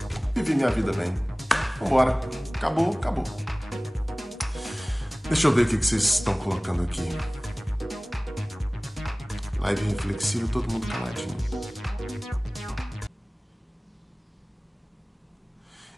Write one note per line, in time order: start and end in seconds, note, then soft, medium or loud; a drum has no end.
0.00 0.10 G#1 medium
0.00 0.33 B3 medium
0.00 0.33 D#4 medium
0.00 0.33 F#4 medium
0.00 0.33 A#4 medium
0.00 cross-stick medium
0.00 open hi-hat medium
0.00 shaker medium
0.13 0.18 G#2 medium
0.13 closed hi-hat medium
0.13 mid tom loud
0.13 shaker soft
0.23 0.34 G#1 loud
0.23 0.30 G#2 medium
0.23 kick loud
0.23 shaker soft
0.36 0.42 G#2 medium
0.36 0.41 B3 loud
0.36 0.41 D#4 medium
0.36 0.41 F#4 medium
0.36 0.41 A#4 loud
0.36 closed hi-hat medium
0.46 0.61 C#3 medium
0.46 snare medium
0.46 open hi-hat loud
0.46 shaker medium
0.59 0.71 B3 medium
0.59 closed hi-hat medium
0.59 shaker soft
0.69 0.77 G#2 medium
0.69 kick loud
0.69 clap loud
0.69 shaker soft
0.82 0.86 D#3 medium
0.82 0.91 B3 medium
0.82 0.91 D#4 medium
0.82 0.91 F#4 medium
0.82 0.91 A#4 medium
0.82 closed hi-hat soft
0.93 1.00 G#2 loud
0.93 1.03 G#2 medium
0.93 snare medium
0.93 open hi-hat loud
0.93 shaker medium
1.06 1.14 F#2 medium
1.06 closed hi-hat medium
1.06 shaker soft
1.16 1.23 G#2 medium
1.16 kick loud
1.16 shaker soft
1.29 1.35 G#2 medium
1.29 mid tom medium
1.39 1.44 C#3 medium
1.39 mid tom loud
1.39 open hi-hat loud
1.39 shaker medium
1.52 1.83 G#1 loud
1.52 1.64 D#3 medium
1.52 snare soft
1.52 closed hi-hat medium
1.52 shaker soft
1.62 1.70 G#2 medium
1.62 kick loud
1.62 clap loud
1.62 shaker soft
1.75 1.81 C#3 medium
1.75 closed hi-hat medium
1.75 mid tom medium
1.86 2.18 G#1 medium
1.86 1.93 G#2 loud
1.86 cross-stick medium
1.86 open hi-hat medium
1.86 shaker medium
1.99 2.04 G#2 medium
1.99 closed hi-hat medium
1.99 shaker soft
2.09 2.16 G#2 medium
2.09 kick loud
2.09 shaker soft
2.22 2.76 G#1 medium
2.22 2.28 G#2 medium
2.22 2.27 B3 medium
2.22 2.27 D#4 medium
2.22 2.27 F#4 medium
2.22 2.27 A#4 loud
2.22 closed hi-hat medium
2.32 2.47 C#3 medium
2.32 snare medium
2.32 open hi-hat loud
2.32 shaker medium
2.45 2.57 B3 medium
2.45 closed hi-hat medium
2.45 shaker soft
2.55 2.63 G#2 medium
2.55 kick loud
2.55 clap loud
2.55 shaker soft
2.69 2.72 D#3 medium
2.69 2.74 B3 medium
2.69 2.74 D#4 medium
2.69 2.74 F#4 medium
2.69 2.74 A#4 medium
2.69 closed hi-hat soft
2.79 2.86 G#2 loud
2.79 2.89 G#2 medium
2.79 snare medium
2.79 mid tom medium
2.79 open hi-hat medium
2.79 shaker medium
2.92 3.00 F#2 medium
2.92 closed hi-hat medium
2.92 shaker soft
3.02 3.09 G#2 medium
3.02 kick loud
3.02 shaker soft
3.15 3.23 D#1 loud
3.15 3.21 G#2 medium
3.15 kick medium
3.25 3.40 G#2 medium
3.25 mid tom medium
3.25 open hi-hat loud
3.25 shaker medium
3.38 3.92 G#2 loud
3.38 3.42 G#3 medium
3.38 snare soft
3.38 closed hi-hat medium
3.38 shaker soft
3.48 3.56 G#2 loud
3.48 kick loud
3.48 clap loud
3.48 shaker soft
3.61 3.70 G#2 loud
3.61 clap soft
3.61 closed hi-hat soft
3.72 3.76 F#3 loud
3.72 3.79 B3 loud
3.72 3.79 D#4 medium
3.72 3.79 F#4 medium
3.72 3.79 A#4 loud
3.72 cross-stick medium
3.72 snare medium
3.72 open hi-hat medium
3.72 shaker medium
3.85 3.88 B2 medium
3.85 closed hi-hat medium
3.85 mid tom medium
3.85 shaker soft
3.95 4.06 G#1 loud
3.95 4.02 G#2 medium
3.95 kick loud
3.95 shaker soft
4.08 4.14 G#2 medium
4.08 4.14 B3 loud
4.08 4.14 D#4 medium
4.08 4.14 F#4 medium
4.08 4.14 A#4 loud
4.08 closed hi-hat medium
4.18 4.33 G#3 medium
4.18 snare medium
4.18 open hi-hat loud
4.18 shaker medium
4.31 4.43 B3 medium
4.31 closed hi-hat medium
4.31 shaker soft
4.41 4.49 G#2 medium
4.41 kick loud
4.41 clap loud
4.41 shaker soft
4.54 4.58 D#3 medium
4.54 4.63 B3 medium
4.54 4.63 D#4 medium
4.54 4.63 F#4 medium
4.54 4.63 A#4 medium
4.54 closed hi-hat soft
4.65 4.72 G#2 loud
4.65 4.75 G#2 medium
4.65 snare medium
4.65 open hi-hat medium
4.65 shaker medium
4.78 4.86 F#2 medium
4.78 closed hi-hat medium
4.78 shaker soft
4.88 4.95 G#2 medium
4.88 kick loud
4.88 shaker soft
5.01 5.07 G#2 medium
5.01 mid tom medium
5.11 5.16 C#3 medium
5.11 mid tom medium
5.11 open hi-hat loud
5.11 shaker medium
5.24 5.55 G#1 loud
5.24 5.36 D#3 loud
5.24 snare soft
5.24 closed hi-hat medium
5.24 shaker soft
5.35 5.42 G#2 medium
5.35 kick loud
5.35 clap loud
5.35 shaker soft
5.48 5.53 C#3 medium
5.48 closed hi-hat medium
5.48 mid tom medium
5.58 5.90 G#1 loud
5.58 5.65 G#2 loud
5.58 cross-stick medium
5.58 open hi-hat medium
5.58 shaker medium
5.71 5.77 G#2 medium
5.71 closed hi-hat medium
5.71 shaker soft
5.81 5.88 G#2 medium
5.81 kick loud
5.81 shaker soft
5.94 6.48 G#1 medium
5.94 6.00 G#2 medium
5.94 6.00 B3 medium
5.94 6.00 D#4 medium
5.94 6.00 F#4 medium
5.94 6.00 A#4 medium
5.94 closed hi-hat medium
6.04 6.19 G#3 medium
6.04 snare medium
6.04 open hi-hat medium
6.04 shaker medium
6.17 6.29 B3 medium
6.17 closed hi-hat medium
6.17 shaker soft
6.28 6.35 G#2 medium
6.28 kick loud
6.28 clap loud
6.28 shaker soft
6.41 6.44 D#3 medium
6.41 6.46 B3 medium
6.41 6.46 D#4 medium
6.41 6.46 F#4 medium
6.41 6.46 A#4 medium
6.41 closed hi-hat soft
6.51 6.61 G#2 medium
6.51 6.58 G#2 loud
6.51 snare medium
6.51 mid tom medium
6.51 open hi-hat medium
6.51 shaker medium
6.64 6.72 F#2 medium
6.64 closed hi-hat medium
6.64 shaker soft
6.74 6.81 G#2 medium
6.74 kick loud
6.74 shaker soft
6.87 6.96 D#1 medium
6.87 6.93 G#2 medium
6.87 kick medium
6.97 7.02 C#3 medium
6.97 7.77 B3 medium
6.97 7.77 D#4 medium
6.97 7.77 F#4 medium
6.97 7.77 A#4 medium
6.97 mid tom medium
6.97 open hi-hat loud
6.97 shaker medium
7.10 7.19 G#1 loud
7.10 7.22 D#3 loud
7.10 snare soft
7.10 closed hi-hat medium
7.10 shaker soft
7.21 7.28 G#2 medium
7.21 kick loud
7.21 clap loud
7.21 shaker soft
7.34 7.39 C#3 medium
7.34 closed hi-hat medium
7.44 7.54 G#1 medium
7.44 7.51 G#2 medium
7.44 cross-stick medium
7.44 open hi-hat medium
7.44 shaker medium
7.57 7.63 G#2 medium
7.57 closed hi-hat medium
7.57 mid tom medium
7.57 shaker soft
7.67 7.78 G#1 loud
7.67 7.74 G#2 medium
7.67 kick loud
7.67 shaker soft
7.80 7.86 G#2 medium
7.80 7.86 B3 loud
7.80 7.86 D#4 medium
7.80 7.86 F#4 medium
7.80 7.86 A#4 loud
7.80 closed hi-hat medium
7.90 8.05 G#3 medium
7.90 snare medium
7.90 open hi-hat medium
7.90 shaker medium
8.03 8.15 B3 medium
8.03 closed hi-hat medium
8.03 shaker soft
8.14 8.21 G#2 medium
8.14 kick loud
8.14 clap loud
8.14 shaker soft
8.27 8.30 D#3 medium
8.27 8.35 B3 medium
8.27 8.35 D#4 medium
8.27 8.35 F#4 medium
8.27 8.35 A#4 medium
8.27 closed hi-hat soft
8.37 8.44 G#2 loud
8.37 8.48 G#2 medium
8.37 snare medium
8.37 open hi-hat medium
8.37 shaker medium
8.50 8.58 F#2 medium
8.50 closed hi-hat medium
8.50 shaker soft
8.60 8.67 G#2 medium
8.60 kick loud
8.60 shaker soft
8.73 8.79 G#2 medium
8.73 mid tom medium
8.83 8.88 C#3 medium
8.83 mid tom medium
8.83 open hi-hat loud
8.83 shaker medium
8.96 9.27 G#1 loud
8.96 9.08 D#3 loud
8.96 snare soft
8.96 closed hi-hat medium
8.96 shaker soft
9.07 9.14 G#2 medium
9.07 kick loud
9.07 clap loud
9.07 shaker soft
9.20 9.25 C#3 medium
9.20 closed hi-hat medium
9.20 mid tom medium
9.30 9.62 G#1 loud
9.30 9.37 G#2 loud
9.30 cross-stick medium
9.30 open hi-hat medium
9.30 shaker medium
9.43 9.49 G#2 medium
9.43 closed hi-hat medium
9.43 shaker soft
9.53 9.60 G#2 medium
9.53 kick loud
9.53 shaker soft
9.66 10.20 G#1 medium
9.66 9.72 G#2 medium
9.66 9.72 B3 medium
9.66 9.72 D#4 medium
9.66 9.72 F#4 medium
9.66 9.72 A#4 loud
9.66 closed hi-hat medium
9.76 9.91 G#3 medium
9.76 snare medium
9.76 open hi-hat loud
9.76 shaker medium
9.89 10.01 B3 medium
9.89 closed hi-hat medium
9.89 mid tom medium
9.89 shaker soft
10.00 10.07 G#2 medium
10.00 kick loud
10.00 clap loud
10.00 shaker soft
10.13 10.16 D#3 medium
10.13 10.18 B3 medium
10.13 10.18 D#4 medium
10.13 10.18 F#4 medium
10.13 10.18 A#4 medium
10.13 closed hi-hat soft
10.23 10.30 G#2 loud
10.23 10.34 G#2 medium
10.23 cross-stick medium
10.23 snare medium
10.23 mid tom medium
10.23 open hi-hat medium
10.23 shaker medium
10.36 10.44 F#2 medium
10.36 closed hi-hat medium
10.36 shaker soft
10.46 10.53 G#2 medium
10.46 kick loud
10.46 shaker soft
10.59 10.68 D#1 loud
10.59 10.65 G#2 medium
10.59 kick medium
10.59 closed hi-hat soft
10.69 10.77 G#2 loud
10.69 mid tom medium
10.69 open hi-hat loud
10.69 shaker medium
10.82 10.91 G#1 loud
10.82 10.94 G#3 loud
10.82 snare soft
10.82 closed hi-hat medium
10.82 shaker soft
10.93 11.00 G#2 medium
10.93 clap loud
10.93 shaker soft
11.06 11.14 A#2 loud
11.06 closed hi-hat medium
11.16 11.20 F#2 medium
11.16 11.23 B3 loud
11.16 11.23 D#4 medium
11.16 11.23 F#4 medium
11.16 11.23 A#4 loud
11.16 cross-stick medium
11.16 snare medium
11.16 open hi-hat medium
11.16 shaker medium
11.29 11.32 G#2 medium
11.29 closed hi-hat medium
11.29 mid tom medium
11.29 shaker soft
11.39 11.50 G#1 loud
11.39 11.46 G#2 medium
11.39 kick loud
11.39 crash loud
11.39 shaker soft
11.52 11.56 G#2 medium
11.52 11.58 B3 loud
11.52 11.58 D#4 medium
11.52 11.58 F#4 medium
11.52 11.58 A#4 loud
11.52 closed hi-hat medium
11.52 high conga medium
11.62 11.70 G#2 medium
11.62 open hi-hat loud
11.62 shaker medium
11.75 11.87 G#2 medium
11.75 closed hi-hat medium
11.75 shaker soft
11.86 11.97 G#3 medium
11.86 kick loud
11.86 clap loud
11.86 shaker soft
11.99 12.07 G#2 medium
11.99 12.07 B3 medium
11.99 12.07 D#4 medium
11.99 12.07 F#4 medium
11.99 12.07 A#4 loud
11.99 closed hi-hat soft
12.09 12.16 G#2 medium
12.09 12.20 G#2 medium
12.09 open hi-hat medium
12.09 high conga soft
12.09 shaker medium
12.22 12.34 B3 medium
12.22 closed hi-hat medium
12.22 shaker soft
12.32 12.37 G#2 medium
12.32 kick loud
12.32 shaker soft
12.45 12.49 G#2 medium
12.45 mid tom loud
12.56 12.70 G#3 medium
12.56 mid tom loud
12.56 open hi-hat loud
12.56 shaker medium
12.68 12.99 G#1 loud
12.68 12.74 G#2 medium
12.68 snare soft
12.68 closed hi-hat medium
12.68 shaker soft
12.79 12.83 B3 medium
12.79 kick loud
12.79 clap loud
12.79 high conga medium
12.79 shaker soft
12.92 13.00 G#2 medium
12.92 closed hi-hat medium
12.92 mid tom loud
13.02 13.07 G#1 medium
13.02 13.07 G#2 medium
13.02 cross-stick medium
13.02 open hi-hat medium
13.02 shaker medium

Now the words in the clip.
vivi minha vida bem, vambora, acabou, acabou. Deixa eu ver o que vocês estão colocando aqui. Live reflexiva, todo mundo caladinho.